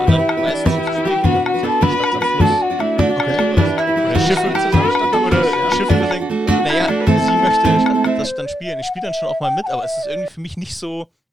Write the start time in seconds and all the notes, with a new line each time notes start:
Already playing: F#5
0.06 E3 G3 E4 G4 B4 E5, bodhran
0.18 E4 G4 B4
0.29 bodhran
0.37 E4 G4 B4
0.46 G3 D4 E4 G4 B4 E5
0.54 D5
0.65 E3 G3 E4 G4 B4 E5, bodhran
0.76 E4 G4 B4
0.87 bodhran
0.97 E4 G4 B4
1.05 G3 E4 G4 B4 G5
1.24 D3 B3 D4 F#4 B4 F#5, bodhran
1.34 D4 F#4 B4
1.45 F#4 F#5, bodhran
1.54 D4 F#4 B4
1.63 B3 D4 F#4 A4 B4 A5
1.81 D3 B3 D4 F#4 B4 B5, bodhran
1.92 D4 F#4 B4
2.04 bodhran
2.12 D4 F#4 B4
2.21 B3 D4 F#4 B4 B5, bodhran
2.40 D3 A3 D4 F#4 A4 D5 A5, bodhran
2.50 D4 F#4 D5
2.61 F#4 F#5
2.70 D4 F#4 D5
2.79 A3 D4 E4 F#4 D5 E5, bodhran
2.97 D3 A3 D4 F#4 D5, bodhran
3.09 D4 F#4 D5
3.20 bodhran
3.29 D4 F#4 D5
3.38 A3 D4 F#4 D5, bodhran
3.56 E3 G3 D4 E4 G4 B4 D5, bodhran
3.67 E4 G4 B4
3.76 E4 E5, bodhran
3.87 E4 G4 B4
3.96 G3 E4 G4 B4
4.14 E3 G3 E4 F#4 G4 B4 F#5, bodhran
4.25 E4 G4 B4
4.36 F#4 F#5, bodhran
4.45 E4 G4 B4
4.54 G3 E4 G4 B4 G5, bodhran
4.72 D3 B3 D4 F#4 B4 B5, bodhran
4.83 D4 F#4 B4
4.95 bodhran
5.03 D4 F#4 B4
5.12 B3 D4 F#4 A4 B4 A5
5.31 D3 B3 D4 F#4 B4 B5, bodhran
5.42 D4 F#4 B4
5.53 bodhran
5.62 D4 F#4 B4
5.71 B3 D4 F#4 B4, bodhran
5.89 D3 A3 D4 F#4 A4 D5, bodhran
6.00 D4 F#4 A4
6.11 bodhran
6.20 D4 F#4 A4
6.29 A3 D4 F#4 A4
6.47 D3 A3 D4 F#4 A4 F#5, bodhran
6.58 D4 F#4 A4
6.69 E4 E5, bodhran
6.79 D4 F#4 A4
6.88 A3 D4 F#4 A4 D5, bodhran
7.01 B4
7.06 A2 E3 A3 C4 E4 A4 A5, bodhran
7.17 A3 C4 E4 A4
7.28 bodhran
7.37 A3 C4 E4 A4
7.45 A3 C4 E4 A4, bodhran
7.64 A2 E3 A3 C4 E4 A4, bodhran
7.75 A3 C4 E4 A4
7.86 bodhran
7.94 A3 C4 E4 A4
8.04 A3 C4 E4 A4 E5, bodhran
8.25 C5
8.46 D5
8.63 E5
8.82 F#5
8.96 F#5
9.05 E5
9.42 G5
9.63 F#5 A5
9.83 E5
10.03 D5